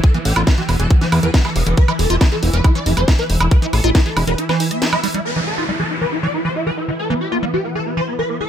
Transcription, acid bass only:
0.14 E3
0.36 F4
0.47 G3
0.58 E3
0.80 E3
1.01 E3
1.23 E3
1.45 E3
1.67 D3
1.88 E3
2.10 F4
2.21 G3
2.32 E3
2.54 E3
2.75 E3
2.97 E3
3.19 E3
3.41 D3
3.62 E3
3.84 F4
3.95 G3
4.06 E3
4.28 E3
4.49 E3
4.71 B3
4.82 F4
4.93 F3
5.04 G3
5.14 G3
5.36 E3
5.58 F4
5.69 G3
5.80 E3
6.01 E3
6.23 E3
6.45 E3
6.67 E3
6.88 D3
7.10 E3
7.32 F4
7.43 G3
7.54 E3
7.75 E3
7.97 E3
8.19 E3
8.41 E3

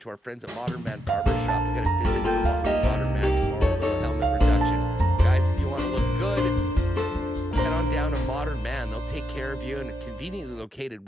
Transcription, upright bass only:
1.26 A#1
1.85 F2
2.05 G1
2.43 D2
2.84 C2
3.43 G2
3.62 F2
4.01 C#2
4.41 A#1
5.00 F2
5.19 F2
5.57 F2
5.98 A#1
6.57 F2
6.76 F2
7.15 F2
7.55 A#1

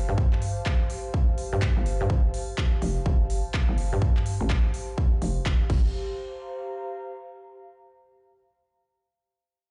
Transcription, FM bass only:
0.09 G2
1.53 G2
1.77 G1
2.01 G2
2.10 G1
2.82 F1
3.06 G1
3.69 G1
3.93 G2
4.41 A1
5.22 F1
5.70 G1

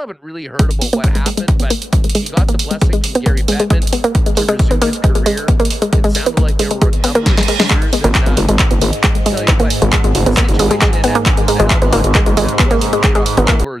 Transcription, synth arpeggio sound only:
0.59 G#3
0.82 B3
0.93 A#3
1.15 G#3
1.26 G#3
1.37 G#3
1.60 B3
1.70 A#3
1.93 G#3
2.04 G#3
2.15 G#3
2.37 B3
2.48 A#3
2.71 G#3
2.82 G#3
2.93 G#3
3.15 B3
3.26 A#3
3.48 G#3
3.60 G#3
3.70 G#3
3.93 B3
4.04 A#3
4.26 G#3
4.37 G#3
4.48 G#3
4.71 B3
4.82 A#3
5.04 G#3
5.15 G#3
5.26 G#3
5.48 B3
5.60 A#3
5.82 G#3
5.93 G#3
6.04 G#3
6.26 B3
6.37 A#3
6.59 G#3
6.71 G#3
6.82 G#3
7.04 B3
7.15 A#3
7.37 G#3
7.48 G#3
7.60 G#3
7.70 G#3
7.93 B3
8.04 A#3
8.26 G#3
8.37 G#3
8.49 G#3
8.71 B3
8.82 A#3
9.04 G#3
9.15 G#3
9.26 G#3
9.48 B3
9.60 A#3
9.82 G#3
9.93 G#3
10.04 G#3
10.26 B3
10.37 A#3
10.59 G#3
10.71 G#3
10.82 G#3
11.04 B3
11.15 A#3
11.37 G#3
11.48 G#3
11.60 G#3
11.82 B3
11.93 A#3
12.15 G#3
12.26 G#3
12.37 G#3
12.59 B3
12.71 A#3
12.93 G#3
13.04 G#3
13.15 G#3
13.37 B3
13.48 A#3

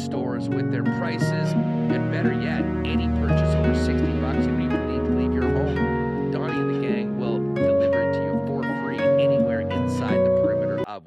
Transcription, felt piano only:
Already playing: F#2 C#3 A#3
0.13 C#4
0.48 C#3
0.86 A#3
1.21 D#3
1.56 A#3
1.90 D#4
2.23 A#3
2.59 D#4
2.94 A#3
3.30 D#3
3.67 B3
4.03 D#4
4.37 B3
4.73 D#4
5.08 B3
5.45 C#3
5.80 A#3
6.16 C#3
6.52 C#3
6.89 G#3
7.25 F4
7.60 F#2
7.97 C#3
8.33 A#3
8.69 C#4
9.04 C#3
9.38 A#3
9.75 B2
10.10 F#3
10.44 D#4
10.79 F#4

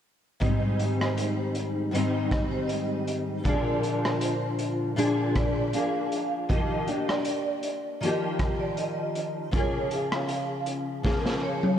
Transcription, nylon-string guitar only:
0.40 G#2 D#3 G3 C4
0.45 D#4
1.91 G#2 D#3 G3 C4
1.97 D#4
3.44 A#2 D3 F3 A#3
3.48 D4 G#4
4.96 A#2 D3 F3 A#3 D4 G#4
5.73 F3 A#3 D4 G#4
6.49 D#3 F3 A#3 G4
6.87 A#3 D4 G4
8.00 D#3 F3 A#3
8.05 G4
9.51 C#3 F3 A#3 F4
9.57 G#4
11.03 C#3 F3 A#3 F4 G#4

